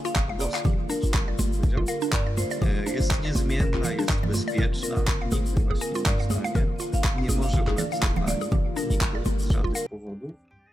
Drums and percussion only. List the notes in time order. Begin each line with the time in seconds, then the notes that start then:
0.05 shaker
0.15 kick, clap, shaker
0.40 shaker
0.54 clap, shaker
0.65 kick, mid tom, low conga, shaker
0.90 shaker
1.03 shaker
1.14 kick, clap, shaker
1.39 high conga, shaker
1.53 shaker
1.63 kick, high conga, shaker
1.87 shaker
2.01 shaker
2.12 kick, clap, shaker
2.38 high conga, shaker
2.51 shaker
2.62 kick, mid tom, low conga, shaker
2.87 shaker
3.00 shaker
3.11 kick, clap, shaker
3.35 high conga, shaker
3.50 shaker
3.60 kick, mid tom, high conga, shaker
3.74 clap
3.84 low conga, shaker
3.99 shaker
4.08 kick, clap, shaker
4.23 high conga, low conga
4.34 high conga, shaker
4.49 shaker
4.57 kick, mid tom, low conga, shaker
4.83 shaker
4.96 shaker
5.08 kick, clap, shaker
5.31 high conga, shaker
5.46 shaker
5.57 kick, high conga, shaker
5.81 shaker
5.95 shaker
6.06 kick, clap, shaker
6.30 high conga, shaker
6.45 shaker
6.55 kick, mid tom, low conga, shaker
6.79 shaker
6.93 shaker
7.04 kick, clap, shaker
7.29 high conga, shaker
7.42 shaker
7.53 kick, mid tom, high conga, shaker
7.67 clap
7.78 low conga, shaker
7.92 shaker
8.02 kick, clap, high conga, shaker
8.16 high conga, low conga
8.28 high conga, shaker
8.41 shaker
8.51 kick, mid tom, low conga, shaker
8.77 shaker
8.91 shaker
9.01 kick, clap, shaker
9.25 high conga, shaker
9.39 shaker
9.50 kick, high conga, shaker
9.75 shaker